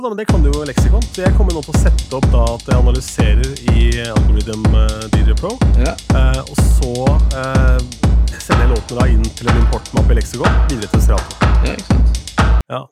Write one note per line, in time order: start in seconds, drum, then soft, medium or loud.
0.29 kick loud
0.29 closed hi-hat medium
0.53 closed hi-hat medium
0.66 closed hi-hat medium
0.78 kick loud
0.78 closed hi-hat medium
1.02 closed hi-hat medium
1.15 closed hi-hat medium
1.26 kick loud
1.26 closed hi-hat medium
1.50 closed hi-hat medium
1.63 closed hi-hat medium
1.74 kick loud
1.74 closed hi-hat medium
1.87 closed hi-hat soft
1.99 closed hi-hat medium
2.11 closed hi-hat medium
2.23 kick loud
2.23 closed hi-hat medium
2.47 closed hi-hat medium
2.60 closed hi-hat soft
2.71 kick loud
2.71 closed hi-hat medium
2.95 closed hi-hat medium
3.08 closed hi-hat medium
3.20 kick loud
3.20 closed hi-hat medium
3.44 closed hi-hat medium
3.56 closed hi-hat medium
3.68 kick loud
3.68 closed hi-hat medium
3.81 closed hi-hat soft
3.92 closed hi-hat medium
4.05 closed hi-hat soft
4.16 kick loud
4.16 closed hi-hat medium
4.40 closed hi-hat medium
4.53 closed hi-hat medium
4.65 kick loud
4.65 closed hi-hat medium
4.89 closed hi-hat medium
5.02 closed hi-hat soft
5.13 kick loud
5.13 closed hi-hat medium
5.37 closed hi-hat medium
5.50 closed hi-hat soft
5.61 kick loud
5.61 closed hi-hat medium
5.74 closed hi-hat soft
5.86 closed hi-hat medium
5.98 closed hi-hat soft
6.10 kick loud
6.10 closed hi-hat medium
6.34 closed hi-hat medium
6.47 closed hi-hat soft
6.58 kick loud
6.58 closed hi-hat medium
6.71 closed hi-hat soft
6.82 closed hi-hat medium
6.95 closed hi-hat soft
7.07 kick loud
7.07 closed hi-hat medium
7.19 closed hi-hat soft
7.31 closed hi-hat medium
7.44 closed hi-hat soft
7.55 kick loud
7.55 closed hi-hat medium
7.68 closed hi-hat soft
7.79 closed hi-hat medium
7.92 closed hi-hat soft
8.03 kick loud
8.03 closed hi-hat medium
8.28 closed hi-hat medium
8.40 closed hi-hat soft
8.52 kick loud
8.52 clap loud
8.52 closed hi-hat medium
8.76 closed hi-hat medium
8.89 closed hi-hat medium
9.00 kick loud
9.00 closed hi-hat medium
9.24 closed hi-hat medium
9.37 closed hi-hat soft
9.48 kick loud
9.48 clap loud
9.48 closed hi-hat medium
9.61 closed hi-hat soft
9.73 closed hi-hat medium
9.86 closed hi-hat soft
9.97 kick loud
9.97 closed hi-hat medium
10.21 closed hi-hat medium
10.34 closed hi-hat medium
10.45 kick loud
10.45 clap loud
10.45 closed hi-hat medium
10.70 closed hi-hat medium
10.82 closed hi-hat medium
10.94 kick loud
10.94 closed hi-hat medium
11.18 clap soft
11.18 closed hi-hat medium
11.31 closed hi-hat medium
11.42 kick loud
11.42 clap loud
11.42 closed hi-hat medium
11.55 closed hi-hat soft
11.66 closed hi-hat medium
11.79 closed hi-hat soft
11.90 kick loud
11.90 closed hi-hat medium
12.15 closed hi-hat medium
12.27 closed hi-hat medium
12.39 kick loud
12.39 clap loud
12.39 closed hi-hat medium